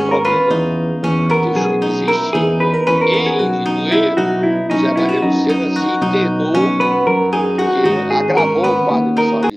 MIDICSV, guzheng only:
0, 0, Header, 1, 2, 480
1, 0, Start_track
1, 0, Tempo, 524934
1, 465, Time_signature, 7, 3, 24, 8
1, 8684, End_track
2, 0, Start_track
2, 0, Title_t, "Guzheng"
2, 0, Program_c, 0, 107
2, 0, Note_on_c, 0, 59, 68
2, 0, Note_on_c, 0, 61, 70
2, 0, Note_on_c, 0, 63, 74
2, 0, Note_on_c, 0, 65, 68
2, 221, Note_off_c, 0, 65, 0
2, 225, Note_on_c, 0, 65, 73
2, 458, Note_off_c, 0, 63, 0
2, 461, Note_on_c, 0, 63, 68
2, 944, Note_off_c, 0, 61, 0
2, 948, Note_on_c, 0, 61, 73
2, 1181, Note_off_c, 0, 59, 0
2, 1185, Note_on_c, 0, 59, 64
2, 1659, Note_off_c, 0, 63, 0
2, 1662, Note_on_c, 0, 63, 73
2, 1902, Note_on_c, 0, 64, 68
2, 1957, Note_off_c, 0, 63, 0
2, 1957, Note_off_c, 0, 65, 0
2, 2147, Note_on_c, 0, 63, 77
2, 2202, Note_off_c, 0, 64, 0
2, 2618, Note_off_c, 0, 61, 0
2, 2622, Note_on_c, 0, 61, 76
2, 2863, Note_off_c, 0, 59, 0
2, 2866, Note_on_c, 0, 59, 64
2, 3339, Note_off_c, 0, 63, 0
2, 3342, Note_on_c, 0, 63, 77
2, 3584, Note_on_c, 0, 64, 66
2, 3639, Note_off_c, 0, 63, 0
2, 3820, Note_on_c, 0, 63, 70
2, 3875, Note_off_c, 0, 64, 0
2, 4302, Note_off_c, 0, 61, 0
2, 4305, Note_on_c, 0, 61, 71
2, 4543, Note_off_c, 0, 59, 0
2, 4547, Note_on_c, 0, 59, 62
2, 5021, Note_off_c, 0, 63, 0
2, 5024, Note_on_c, 0, 63, 82
2, 5266, Note_on_c, 0, 66, 72
2, 5500, Note_off_c, 0, 63, 0
2, 5503, Note_on_c, 0, 63, 74
2, 5981, Note_off_c, 0, 61, 0
2, 5985, Note_on_c, 0, 61, 81
2, 6221, Note_off_c, 0, 59, 0
2, 6224, Note_on_c, 0, 59, 64
2, 6695, Note_off_c, 0, 63, 0
2, 6698, Note_on_c, 0, 63, 77
2, 6934, Note_off_c, 0, 66, 0
2, 6938, Note_on_c, 0, 66, 70
2, 7177, Note_off_c, 0, 63, 0
2, 7181, Note_on_c, 0, 63, 74
2, 7656, Note_off_c, 0, 61, 0
2, 7659, Note_on_c, 0, 61, 70
2, 7897, Note_off_c, 0, 59, 0
2, 7901, Note_on_c, 0, 59, 72
2, 8378, Note_off_c, 0, 63, 0
2, 8381, Note_on_c, 0, 63, 75
2, 8615, Note_off_c, 0, 66, 0
2, 8619, Note_on_c, 0, 66, 70
2, 8684, Note_off_c, 0, 59, 0
2, 8684, Note_off_c, 0, 61, 0
2, 8684, Note_off_c, 0, 63, 0
2, 8684, Note_off_c, 0, 66, 0
2, 8684, End_track
0, 0, End_of_file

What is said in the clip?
problema deixou de existir. Em Limoeiro, o Zé Maria Lucena se internou porque agravou o quadro de saúde